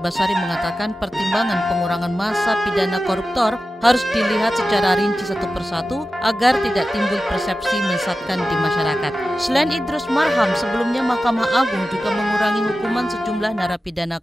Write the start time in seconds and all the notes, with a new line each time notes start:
Already playing: F2 C3
0.15 A#5, tabla ke
0.35 G5, tabla na
0.54 F5, tabla na, tabla ge
1.13 A#5, tabla ke
1.32 G5, tabla na
1.51 F2 C3 F5, tabla na, tabla ge
1.91 tabla tin, tabla ge
2.29 G#4, tabla na
2.67 G4, tabla tin, tabla ge
3.05 F4, tabla na
3.24 F4
3.45 tabla na
3.83 C5, tabla tin
4.11 D5
4.20 A#4, tabla na
4.42 tabla na
4.49 A#4
4.59 G#4, tabla na, tabla ge
4.79 tabla te
4.99 tabla te
5.08 tabla te
5.16 G4, tabla ke
5.27 tabla te
5.36 F4, tabla na, tabla ge
5.75 tabla tin, tabla ge
6.13 tabla na
6.51 G#4, tabla tin, tabla ge
6.56 G4 G#4
6.70 G4
6.79 A#4
6.88 D5, tabla na
6.98 C5
7.07 D5
7.17 A#4
7.27 G#4, tabla na
7.37 F4
7.64 C5, tabla tin
7.83 tabla na
7.93 D5
8.01 A#4, tabla te
8.12 tabla te
8.21 tabla ke
8.31 A#4, tabla te
8.40 G#4, tabla na, tabla ge
8.59 tabla ge
8.78 tabla na, tabla ge
8.96 G4, tabla ge
9.13 F2 C3 F4, tabla na, tabla ge
9.52 tabla tin, tabla ge
9.70 tabla na
9.88 tabla na
10.08 A#4
10.25 D5, tabla tin, tabla ge
10.44 A#4, tabla na
10.50 G#4 A#4, tabla ke
10.62 G#4 A#4, tabla na
10.66 G#4
10.71 A#4
10.99 tabla na
11.37 C5, tabla tin
11.65 D5
11.74 A#4, tabla te
11.82 tabla te
11.92 tabla ke
12.01 A#4 C5, tabla te
12.10 G#4, tabla tin, tabla ge
12.47 tabla te
12.57 tabla te
12.66 G4, tabla ke
12.75 G4, tabla te
12.85 F4, tabla na, tabla ge
13.21 tabla tin, tabla ge
13.58 tabla na